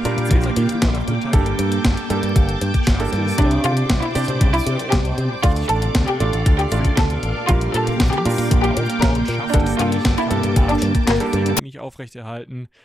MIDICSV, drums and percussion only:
0, 0, Header, 1, 2, 480
1, 0, Start_track
1, 0, Tempo, 512821
1, 1246, Time_signature, 4, 2, 24, 8
1, 10853, End_track
2, 0, Start_track
2, 0, Title_t, "Drums"
2, 48, Note_on_c, 9, 42, 63
2, 141, Note_off_c, 9, 42, 0
2, 168, Note_on_c, 9, 42, 36
2, 261, Note_off_c, 9, 42, 0
2, 287, Note_on_c, 9, 36, 124
2, 287, Note_on_c, 9, 42, 84
2, 381, Note_off_c, 9, 36, 0
2, 381, Note_off_c, 9, 42, 0
2, 408, Note_on_c, 9, 42, 37
2, 501, Note_off_c, 9, 42, 0
2, 528, Note_on_c, 9, 42, 62
2, 622, Note_off_c, 9, 42, 0
2, 647, Note_on_c, 9, 42, 38
2, 741, Note_off_c, 9, 42, 0
2, 767, Note_on_c, 9, 36, 122
2, 767, Note_on_c, 9, 38, 121
2, 767, Note_on_c, 9, 42, 85
2, 860, Note_off_c, 9, 38, 0
2, 860, Note_off_c, 9, 42, 0
2, 861, Note_off_c, 9, 36, 0
2, 886, Note_on_c, 9, 42, 37
2, 980, Note_off_c, 9, 42, 0
2, 1007, Note_on_c, 9, 42, 39
2, 1101, Note_off_c, 9, 42, 0
2, 1247, Note_on_c, 9, 36, 120
2, 1247, Note_on_c, 9, 42, 86
2, 1340, Note_off_c, 9, 42, 0
2, 1341, Note_off_c, 9, 36, 0
2, 1367, Note_on_c, 9, 42, 36
2, 1461, Note_off_c, 9, 42, 0
2, 1487, Note_on_c, 9, 42, 64
2, 1580, Note_off_c, 9, 42, 0
2, 1607, Note_on_c, 9, 42, 37
2, 1701, Note_off_c, 9, 42, 0
2, 1727, Note_on_c, 9, 36, 118
2, 1727, Note_on_c, 9, 38, 125
2, 1727, Note_on_c, 9, 42, 90
2, 1821, Note_off_c, 9, 36, 0
2, 1821, Note_off_c, 9, 38, 0
2, 1821, Note_off_c, 9, 42, 0
2, 1847, Note_on_c, 9, 42, 37
2, 1941, Note_off_c, 9, 42, 0
2, 1967, Note_on_c, 9, 42, 62
2, 2061, Note_off_c, 9, 42, 0
2, 2087, Note_on_c, 9, 42, 35
2, 2181, Note_off_c, 9, 42, 0
2, 2207, Note_on_c, 9, 36, 124
2, 2207, Note_on_c, 9, 42, 85
2, 2300, Note_off_c, 9, 36, 0
2, 2301, Note_off_c, 9, 42, 0
2, 2327, Note_on_c, 9, 42, 36
2, 2421, Note_off_c, 9, 42, 0
2, 2447, Note_on_c, 9, 42, 60
2, 2540, Note_off_c, 9, 42, 0
2, 2567, Note_on_c, 9, 36, 64
2, 2567, Note_on_c, 9, 42, 36
2, 2660, Note_off_c, 9, 36, 0
2, 2660, Note_off_c, 9, 42, 0
2, 2686, Note_on_c, 9, 38, 115
2, 2686, Note_on_c, 9, 42, 86
2, 2687, Note_on_c, 9, 36, 121
2, 2779, Note_off_c, 9, 38, 0
2, 2779, Note_off_c, 9, 42, 0
2, 2780, Note_off_c, 9, 36, 0
2, 2805, Note_on_c, 9, 42, 37
2, 2899, Note_off_c, 9, 42, 0
2, 2926, Note_on_c, 9, 42, 36
2, 3020, Note_off_c, 9, 42, 0
2, 3165, Note_on_c, 9, 42, 88
2, 3167, Note_on_c, 9, 36, 115
2, 3258, Note_off_c, 9, 42, 0
2, 3260, Note_off_c, 9, 36, 0
2, 3285, Note_on_c, 9, 42, 36
2, 3379, Note_off_c, 9, 42, 0
2, 3406, Note_on_c, 9, 42, 61
2, 3500, Note_off_c, 9, 42, 0
2, 3527, Note_on_c, 9, 42, 37
2, 3620, Note_off_c, 9, 42, 0
2, 3646, Note_on_c, 9, 38, 120
2, 3646, Note_on_c, 9, 42, 90
2, 3647, Note_on_c, 9, 36, 110
2, 3740, Note_off_c, 9, 38, 0
2, 3740, Note_off_c, 9, 42, 0
2, 3741, Note_off_c, 9, 36, 0
2, 3767, Note_on_c, 9, 42, 38
2, 3861, Note_off_c, 9, 42, 0
2, 3888, Note_on_c, 9, 42, 63
2, 3981, Note_off_c, 9, 42, 0
2, 4008, Note_on_c, 9, 42, 38
2, 4101, Note_off_c, 9, 42, 0
2, 4127, Note_on_c, 9, 36, 119
2, 4127, Note_on_c, 9, 42, 84
2, 4221, Note_off_c, 9, 36, 0
2, 4221, Note_off_c, 9, 42, 0
2, 4247, Note_on_c, 9, 42, 38
2, 4341, Note_off_c, 9, 42, 0
2, 4367, Note_on_c, 9, 42, 62
2, 4460, Note_off_c, 9, 42, 0
2, 4487, Note_on_c, 9, 42, 37
2, 4581, Note_off_c, 9, 42, 0
2, 4607, Note_on_c, 9, 36, 115
2, 4607, Note_on_c, 9, 38, 114
2, 4607, Note_on_c, 9, 42, 86
2, 4700, Note_off_c, 9, 38, 0
2, 4700, Note_off_c, 9, 42, 0
2, 4701, Note_off_c, 9, 36, 0
2, 4727, Note_on_c, 9, 42, 36
2, 4820, Note_off_c, 9, 42, 0
2, 4847, Note_on_c, 9, 42, 37
2, 4941, Note_off_c, 9, 42, 0
2, 5087, Note_on_c, 9, 42, 88
2, 5088, Note_on_c, 9, 36, 114
2, 5180, Note_off_c, 9, 42, 0
2, 5181, Note_off_c, 9, 36, 0
2, 5208, Note_on_c, 9, 42, 37
2, 5301, Note_off_c, 9, 42, 0
2, 5327, Note_on_c, 9, 42, 65
2, 5420, Note_off_c, 9, 42, 0
2, 5448, Note_on_c, 9, 42, 37
2, 5541, Note_off_c, 9, 42, 0
2, 5567, Note_on_c, 9, 38, 114
2, 5567, Note_on_c, 9, 42, 91
2, 5568, Note_on_c, 9, 36, 110
2, 5660, Note_off_c, 9, 38, 0
2, 5660, Note_off_c, 9, 42, 0
2, 5661, Note_off_c, 9, 36, 0
2, 5687, Note_on_c, 9, 42, 38
2, 5781, Note_off_c, 9, 42, 0
2, 5806, Note_on_c, 9, 42, 63
2, 5900, Note_off_c, 9, 42, 0
2, 5927, Note_on_c, 9, 42, 38
2, 6021, Note_off_c, 9, 42, 0
2, 6047, Note_on_c, 9, 36, 119
2, 6047, Note_on_c, 9, 42, 86
2, 6141, Note_off_c, 9, 36, 0
2, 6141, Note_off_c, 9, 42, 0
2, 6168, Note_on_c, 9, 42, 39
2, 6262, Note_off_c, 9, 42, 0
2, 6287, Note_on_c, 9, 42, 65
2, 6381, Note_off_c, 9, 42, 0
2, 6407, Note_on_c, 9, 36, 59
2, 6408, Note_on_c, 9, 42, 39
2, 6501, Note_off_c, 9, 36, 0
2, 6502, Note_off_c, 9, 42, 0
2, 6527, Note_on_c, 9, 36, 114
2, 6527, Note_on_c, 9, 38, 115
2, 6527, Note_on_c, 9, 42, 87
2, 6620, Note_off_c, 9, 38, 0
2, 6620, Note_off_c, 9, 42, 0
2, 6621, Note_off_c, 9, 36, 0
2, 6646, Note_on_c, 9, 42, 38
2, 6740, Note_off_c, 9, 42, 0
2, 6767, Note_on_c, 9, 42, 38
2, 6860, Note_off_c, 9, 42, 0
2, 7007, Note_on_c, 9, 36, 108
2, 7007, Note_on_c, 9, 42, 93
2, 7100, Note_off_c, 9, 42, 0
2, 7101, Note_off_c, 9, 36, 0
2, 7126, Note_on_c, 9, 42, 40
2, 7220, Note_off_c, 9, 42, 0
2, 7246, Note_on_c, 9, 42, 65
2, 7340, Note_off_c, 9, 42, 0
2, 7367, Note_on_c, 9, 42, 40
2, 7461, Note_off_c, 9, 42, 0
2, 7487, Note_on_c, 9, 36, 106
2, 7487, Note_on_c, 9, 38, 114
2, 7487, Note_on_c, 9, 42, 98
2, 7581, Note_off_c, 9, 36, 0
2, 7581, Note_off_c, 9, 38, 0
2, 7581, Note_off_c, 9, 42, 0
2, 7607, Note_on_c, 9, 42, 41
2, 7700, Note_off_c, 9, 42, 0
2, 7726, Note_on_c, 9, 42, 66
2, 7820, Note_off_c, 9, 42, 0
2, 7846, Note_on_c, 9, 42, 41
2, 7940, Note_off_c, 9, 42, 0
2, 7967, Note_on_c, 9, 36, 114
2, 7967, Note_on_c, 9, 42, 89
2, 8060, Note_off_c, 9, 42, 0
2, 8061, Note_off_c, 9, 36, 0
2, 8086, Note_on_c, 9, 42, 40
2, 8180, Note_off_c, 9, 42, 0
2, 8206, Note_on_c, 9, 42, 67
2, 8300, Note_off_c, 9, 42, 0
2, 8326, Note_on_c, 9, 42, 40
2, 8420, Note_off_c, 9, 42, 0
2, 8445, Note_on_c, 9, 38, 110
2, 8445, Note_on_c, 9, 42, 92
2, 8447, Note_on_c, 9, 36, 113
2, 8539, Note_off_c, 9, 38, 0
2, 8539, Note_off_c, 9, 42, 0
2, 8541, Note_off_c, 9, 36, 0
2, 8566, Note_on_c, 9, 42, 40
2, 8659, Note_off_c, 9, 42, 0
2, 8686, Note_on_c, 9, 42, 41
2, 8780, Note_off_c, 9, 42, 0
2, 8926, Note_on_c, 9, 42, 93
2, 8927, Note_on_c, 9, 36, 112
2, 9019, Note_off_c, 9, 42, 0
2, 9020, Note_off_c, 9, 36, 0
2, 9046, Note_on_c, 9, 42, 41
2, 9139, Note_off_c, 9, 42, 0
2, 9167, Note_on_c, 9, 42, 69
2, 9260, Note_off_c, 9, 42, 0
2, 9287, Note_on_c, 9, 42, 41
2, 9381, Note_off_c, 9, 42, 0
2, 9406, Note_on_c, 9, 38, 117
2, 9406, Note_on_c, 9, 42, 98
2, 9407, Note_on_c, 9, 36, 109
2, 9500, Note_off_c, 9, 36, 0
2, 9500, Note_off_c, 9, 38, 0
2, 9500, Note_off_c, 9, 42, 0
2, 9526, Note_on_c, 9, 42, 42
2, 9620, Note_off_c, 9, 42, 0
2, 9647, Note_on_c, 9, 42, 66
2, 9740, Note_off_c, 9, 42, 0
2, 9766, Note_on_c, 9, 42, 41
2, 9860, Note_off_c, 9, 42, 0
2, 9886, Note_on_c, 9, 36, 111
2, 9886, Note_on_c, 9, 42, 91
2, 9980, Note_off_c, 9, 36, 0
2, 9980, Note_off_c, 9, 42, 0
2, 10007, Note_on_c, 9, 42, 39
2, 10101, Note_off_c, 9, 42, 0
2, 10126, Note_on_c, 9, 42, 70
2, 10220, Note_off_c, 9, 42, 0
2, 10246, Note_on_c, 9, 36, 59
2, 10246, Note_on_c, 9, 42, 41
2, 10340, Note_off_c, 9, 36, 0
2, 10340, Note_off_c, 9, 42, 0
2, 10365, Note_on_c, 9, 38, 113
2, 10365, Note_on_c, 9, 42, 95
2, 10459, Note_off_c, 9, 38, 0
2, 10459, Note_off_c, 9, 42, 0
2, 10486, Note_on_c, 9, 42, 43
2, 10580, Note_off_c, 9, 42, 0
2, 10606, Note_on_c, 9, 42, 41
2, 10699, Note_off_c, 9, 42, 0
2, 10726, Note_on_c, 9, 42, 37
2, 10820, Note_off_c, 9, 42, 0
2, 10853, End_track
0, 0, End_of_file